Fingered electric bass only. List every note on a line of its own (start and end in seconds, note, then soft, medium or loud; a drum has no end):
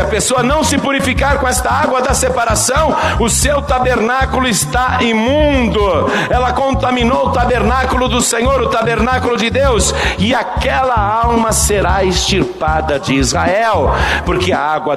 0.00 0.17 D2 loud
0.24 muted fingered electric bass stroke soft
0.38 0.47 D3 medium
0.64 0.74 F2 medium
1.03 1.13 F#2 medium
1.16 1.30 C2 medium
1.30 1.50 D2 loud
1.71 1.80 F#2 medium
2.10 2.29 D2 medium
2.37 muted fingered electric bass stroke soft
2.50 2.60 A2 medium
2.76 2.86 D2 loud
3.03 3.13 F2 loud
3.15 3.25 B1 medium
3.29 3.39 C2 medium
3.42 3.62 D2 loud
3.82 3.92 C2 medium
4.21 4.41 D2 loud
4.49 muted fingered electric bass stroke soft
4.62 4.72 D3 loud
4.88 4.98 F2 medium
5.28 5.38 F#2 medium
5.40 5.54 C2 medium
5.54 5.74 D2 loud
5.94 6.04 F#2 medium
6.33 6.53 D2 loud
6.60 muted fingered electric bass stroke soft
6.74 6.84 A2 medium
7.00 7.10 D2 medium
7.26 7.36 F2 loud
7.39 7.49 B1 medium
7.53 7.66 C2 medium
7.66 7.86 D2 loud
8.06 8.16 C2 medium
8.46 8.65 D2 medium
8.72 muted fingered electric bass stroke soft
8.85 8.95 D3 medium
9.12 9.22 F2 loud
9.51 9.61 F#2 medium
9.64 9.74 C2 medium
9.78 9.98 D2 loud
10.18 10.27 F#2 medium
10.57 10.77 D2 medium
10.83 muted fingered electric bass stroke soft
10.97 11.07 A2 loud
11.24 11.33 D2 medium
11.49 11.59 C2 loud
11.63 11.72 D2 medium
11.76 11.86 C2 medium
11.89 12.09 D2 loud
12.28 12.38 C2 medium
12.67 12.88 D2 medium
12.95 muted fingered electric bass stroke soft
13.07 13.17 D3 loud
13.34 13.44 F2 medium
13.74 13.84 F#2 medium
13.86 14.00 C2 medium
14.00 14.20 D2 loud
14.40 14.50 F#2 medium